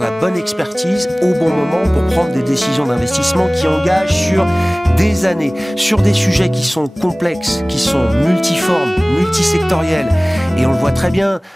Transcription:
0.00 A3
0.20 shaker
0.35 G#3, shaker
0.59 shaker
0.71 B3, shaker
0.96 high conga, shaker
1.09 low conga, shaker
1.34 high conga, shaker
1.46 F#3 A3 B3 E4 A4 D5, low conga, shaker
1.71 shaker
1.84 D2 F#3, shaker
2.09 B3, high conga, shaker
2.21 shaker
2.36 G#3
2.46 shaker
2.59 A3, high conga, shaker
2.85 B3, shaker
2.97 E2, low conga, shaker
3.11 C#4
3.20 shaker
3.36 B3, shaker
3.59 C#4, shaker
3.72 shaker
3.86 D4
3.96 high conga, shaker
4.09 F2 A3 D4 D#4 G4 C5 F5, low conga, shaker
4.35 F4, high conga, shaker
4.47 low conga, shaker
4.72 shaker
4.85 E2 G#3 C#4 F#4 B4 E5, shaker
5.09 high conga, shaker
5.21 shaker
5.46 shaker
5.59 high conga, shaker
5.85 shaker
5.97 G#2 F#3 C#4 F#4 B4 E5, low conga, shaker
6.03 G#3
6.21 shaker
6.35 B2, shaker
6.59 shaker
6.71 shaker
6.96 G#4 D5, high conga, shaker
7.10 B4 E5, low conga, shaker
7.34 D5 G#5, high conga, shaker
7.47 D2 F#3 B3 E4 A4 D5, low conga, shaker
7.72 shaker
7.85 D2 C#4, shaker
8.10 D4, high conga, shaker
8.22 E4, shaker
8.47 shaker
8.60 F#4, high conga, shaker
8.86 shaker
8.97 E2 G#4, high conga, low conga, shaker
9.21 A4, shaker
9.37 G#4, shaker
9.60 F#4, shaker
9.72 E4, shaker
9.97 high conga, shaker
10.10 F2 D#4, low conga, shaker
10.35 C4, high conga, shaker
10.47 G#3 C#4 E4 F#4 B4 E5, low conga, shaker
10.72 shaker
10.85 E1, shaker
11.09 high conga, shaker
11.22 shaker

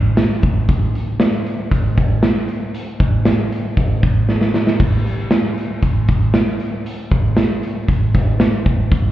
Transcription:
0.17 snare, closed hi-hat
0.42 kick, closed hi-hat
0.69 kick, closed hi-hat
0.95 closed hi-hat
1.20 snare, closed hi-hat
1.47 closed hi-hat
1.71 kick, closed hi-hat
1.97 kick, closed hi-hat
2.23 snare, closed hi-hat
2.48 closed hi-hat
2.75 closed hi-hat
3.00 kick, closed hi-hat
3.25 snare, closed hi-hat
3.52 closed hi-hat
3.77 kick, closed hi-hat
4.03 kick, closed hi-hat
4.29 snare
4.41 snare
4.54 snare
4.67 snare
4.80 kick, crash
5.07 closed hi-hat
5.31 snare, closed hi-hat
5.58 closed hi-hat
5.83 kick, closed hi-hat
6.08 kick, closed hi-hat
6.34 snare, closed hi-hat
6.60 closed hi-hat
6.86 closed hi-hat
7.12 kick, closed hi-hat
7.37 snare, closed hi-hat
7.63 closed hi-hat
7.88 kick, closed hi-hat
8.14 kick, snare, closed hi-hat
8.40 snare, closed hi-hat
8.66 kick, closed hi-hat
8.92 kick, closed hi-hat

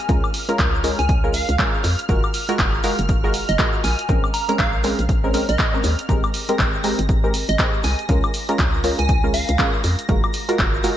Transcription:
Already playing: G#5 F6
0.09 C#2 G#3 C#4 F4 A#4, kick, closed hi-hat, shaker
0.24 high woodblock, shaker
0.34 open hi-hat, shaker
0.49 G#3 C#4 F4 A#4, closed hi-hat, shaker
0.59 C#2, kick, clap, closed hi-hat, shaker
0.75 shaker
0.84 G#3 C#4 F4 A#4, open hi-hat, shaker
0.99 C#2 G#5, closed hi-hat, shaker
1.09 kick, closed hi-hat, shaker
1.24 G#3 C#4 F4 A#4, shaker
1.34 F5, open hi-hat, shaker
1.49 C#2, closed hi-hat, shaker
1.59 G#3 C#4 F4 A#4, kick, clap, closed hi-hat, shaker
1.74 shaker
1.84 F2, open hi-hat, shaker
1.98 closed hi-hat, shaker
2.09 F#1 G#3 F4 F#4 A#4, kick, closed hi-hat, shaker
2.24 high woodblock, shaker
2.34 open hi-hat, shaker
2.49 G#3 F4 F#4 A#4, closed hi-hat, shaker
2.59 F#1, kick, clap, closed hi-hat, shaker
2.74 shaker
2.84 G#3 F4 F#4 A#4, open hi-hat, shaker
2.98 F#1, closed hi-hat, shaker
3.09 kick, closed hi-hat, shaker
3.24 G#3 F4 F#4 A#4, shaker
3.34 open hi-hat, shaker
3.49 F#1 D#5, closed hi-hat, shaker
3.59 G#3 F4 F#4 A#4 D#5, kick, clap, closed hi-hat, shaker
3.73 shaker
3.84 A#1 G#5, open hi-hat, shaker
3.99 closed hi-hat, shaker
4.09 A#1 G#3 C4 C#4 A#4, kick, closed hi-hat, shaker
4.24 high woodblock, shaker
4.34 A#5, open hi-hat, shaker
4.49 G#3 C4 C#4 A#4 A#5, closed hi-hat, shaker
4.59 A#1 F5, kick, clap, closed hi-hat, shaker
4.73 shaker
4.84 G#3 C4 C#4 A#4, open hi-hat, shaker
4.99 A#1, closed hi-hat, shaker
5.09 kick, closed hi-hat, shaker
5.24 G#3 C4 C#4 A#4, shaker
5.34 G#3 C4 C#4 A#4, open hi-hat, shaker
5.49 A#1 D#5, closed hi-hat, shaker
5.58 kick, clap, closed hi-hat, shaker
5.74 G#3 C4 C#4 A#4, shaker
5.84 D#2, open hi-hat, shaker
5.99 closed hi-hat, shaker
6.09 G#1 G#3 C4 G4 A#4 A#6, kick, closed hi-hat, shaker
6.24 high woodblock, shaker
6.34 open hi-hat, shaker
6.49 G#3 C4 G4 A#4, closed hi-hat, shaker
6.59 G#1, kick, clap, closed hi-hat, shaker
6.74 shaker
6.84 G#3 C4 G4 A#4, open hi-hat, shaker
6.99 G#1, closed hi-hat, shaker
7.09 kick, closed hi-hat, shaker
7.24 G#3 C4 G4 A#4, shaker
7.34 open hi-hat, shaker
7.48 G#1 D#5, closed hi-hat, shaker
7.58 G#3 C4 G4 A#4 D#5, kick, clap, closed hi-hat, shaker
7.74 shaker
7.84 C2 G#5, open hi-hat, shaker
7.99 closed hi-hat, shaker
8.09 C#2 G#3 C#4 F4 A#4, kick, closed hi-hat, shaker
8.23 high woodblock, shaker
8.34 open hi-hat, shaker
8.49 G#3 C#4 F4 A#4, closed hi-hat, shaker
8.59 C#2, kick, clap, closed hi-hat, shaker
8.74 shaker
8.84 G#3 C#4 F4 A#4, open hi-hat, shaker
8.98 C#2 G#5, closed hi-hat, shaker
9.09 kick, closed hi-hat, shaker
9.24 G#3 C#4 F4 A#4, shaker
9.34 F5, open hi-hat, shaker
9.49 C#2, closed hi-hat, shaker
9.59 G#3 C#4 F4 A#4, kick, clap, closed hi-hat, shaker
9.74 shaker
9.84 F2, open hi-hat, shaker
9.99 closed hi-hat, shaker
10.08 F#1 G#3 F4 F#4 A#4, kick, closed hi-hat, shaker
10.24 high woodblock, shaker
10.34 open hi-hat, shaker
10.49 G#3 F4 F#4 A#4, closed hi-hat, shaker
10.59 F#1, kick, clap, closed hi-hat, shaker
10.74 shaker
10.84 G#3 F4 F#4 A#4, open hi-hat, shaker

